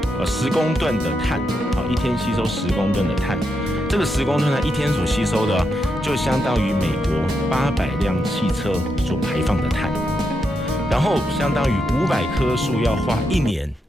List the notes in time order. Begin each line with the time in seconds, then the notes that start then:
Already playing: D#4 D#5
0.02 B1 F#3 B3 D#4 F#4 B4 B5, kick, closed hi-hat
0.15 muted clean electric guitar stroke
0.27 G#3, kick, closed hi-hat
0.39 B2 F#3 B3 D#4 F#4, closed hi-hat
0.51 snare, closed hi-hat
0.76 B1 A#3, kick, closed hi-hat
0.88 closed hi-hat
0.99 D#2 F#3 B3 D#4 F#4, closed hi-hat
1.12 B3
1.23 B1 F#3 B3 D#4 F4, muted clean electric guitar stroke, kick, closed hi-hat
1.36 G#3
1.48 B2 B3, snare, closed hi-hat
1.60 F#3 A#3 B3 D#4 F#4
1.73 B1, muted clean electric guitar stroke, kick, closed hi-hat
1.85 F1 B3
1.96 F#1 F#3 A#3 C#4 D#4 C#5 A#5, kick, closed hi-hat
2.09 muted clean electric guitar stroke
2.21 G#3, closed hi-hat
2.32 G#1 F#3 A#3 C#4 D#4
2.45 muted clean electric guitar stroke, snare, closed hi-hat
2.57 C#4
2.69 G#1 G#3 C#4, kick, closed hi-hat
2.93 A#1 F#3 A#3 C#4 D#4, muted clean electric guitar stroke, closed hi-hat
3.05 A#3
3.17 F#1 F#3 A#3 C#4 D#4, kick, closed hi-hat
3.42 C#2 G#3 A#3, snare, closed hi-hat
3.53 F#3 A#3 C#4 D#4, muted clean electric guitar stroke
3.66 F#1, closed hi-hat
3.78 A#3
3.89 G#1 D#3 G#3 B3 D#4 B4 G#5 B5, kick, closed hi-hat
4.02 muted clean electric guitar stroke
4.14 G#3, kick, closed hi-hat
4.25 G#2 D#3 G#3 B3 D#4
4.38 snare, closed hi-hat
4.62 G#1 A#3, kick, closed hi-hat
4.75 closed hi-hat
4.86 B1 D#3 G#3 B3 D#4, closed hi-hat
4.99 B3
5.11 D#3 G#3 B3 D#4, muted clean electric guitar stroke, kick, closed hi-hat
5.23 G#1 G#3
5.35 B3, snare, closed hi-hat
5.46 F#2 D#3 G#3 B3 D#4
5.59 G#2, muted clean electric guitar stroke, kick, closed hi-hat
5.71 B3
5.83 F#1 D#3 F#3 A#3 C#4 D#4 C#5 D#5 A#5, kick, closed hi-hat
5.96 muted clean electric guitar stroke
6.08 G#3, closed hi-hat
6.19 G#1 D#3 F#3 A#3 C#4
6.32 muted clean electric guitar stroke, snare, closed hi-hat
6.44 C#4
6.56 G#1 G#3 C#4, kick, closed hi-hat
6.68 closed hi-hat
6.79 A#1 D#3 F#3 A#3 C#4, muted clean electric guitar stroke, closed hi-hat
6.93 A#3
7.04 F#1 D#3 F#3 A#3 C#4, kick, closed hi-hat
7.29 C#2 G#3 A#3, snare, closed hi-hat
7.40 D#3 F#3 A#3 C#4, muted clean electric guitar stroke
7.53 A#1, closed hi-hat
7.65 A#3
7.76 B1 D#3 F#3 B3 D#4 B4 B5, kick, closed hi-hat
7.90 muted clean electric guitar stroke
8.01 G#3, kick, closed hi-hat
8.13 B2 D#3 F#3 B3 D#4
8.25 snare, closed hi-hat
8.49 B1 A#3, kick, closed hi-hat
8.62 closed hi-hat
8.73 D#2 D#3 F#3 B3 D#4, closed hi-hat
8.86 B3
8.98 B1 D#3 F#3 B3 D#4, muted clean electric guitar stroke, kick, closed hi-hat
9.10 G#3
9.22 B2 B3, snare, closed hi-hat
9.34 D#3 F#3 A#3 B3 F4
9.46 B1, muted clean electric guitar stroke, kick, closed hi-hat
9.59 F1 B3
9.70 F#1 D#3 F#3 A#3 C#4 D#4 A#4 C#6, kick, closed hi-hat
9.82 muted clean electric guitar stroke
9.95 G#3, closed hi-hat
10.07 G#1 D#3 F#3 A#3 C#4, closed hi-hat
10.19 muted clean electric guitar stroke, snare, closed hi-hat
10.31 C#4
10.43 G#1 G#3 C#4, kick, closed hi-hat
10.56 closed hi-hat
10.67 A#1 D#3 F#3 A#3 D#4, muted clean electric guitar stroke, closed hi-hat
10.79 A#3
10.92 F#1 D#3 F#3 A#3 C#4, kick, closed hi-hat
11.16 C#2 G#3, snare, closed hi-hat
11.28 D#3 F#3 A#3 C#4, muted clean electric guitar stroke
11.40 B1 F4, closed hi-hat
11.52 A#3
11.64 C#2 D#3 F3 G#3 C#4 G#4 F5, kick, closed hi-hat
11.76 muted clean electric guitar stroke
11.88 G#3, kick, closed hi-hat
12.00 C#3 D#3 F3 G#3 C#4
12.13 snare, closed hi-hat
12.37 C#2 A#3 A#5, kick, closed hi-hat
12.49 closed hi-hat
12.60 C#3 D#3 F3 G#3 D#4 G#5, closed hi-hat
12.73 A#3
12.85 F2 D#3 F3 G#3 B3 F5, muted clean electric guitar stroke, kick, closed hi-hat
12.97 G#3
13.09 C#2 D#5, snare, closed hi-hat
13.21 D#3 F3 G#3 A#3 C#4
13.33 A#1, muted clean electric guitar stroke, kick, closed hi-hat
13.46 G#3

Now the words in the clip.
呃十公吨的碳，好，一天吸收十公吨的碳，这个十公吨它一天所吸收的就相当于美国八百辆汽车所排放的碳，然后相当于五百棵树要花一年。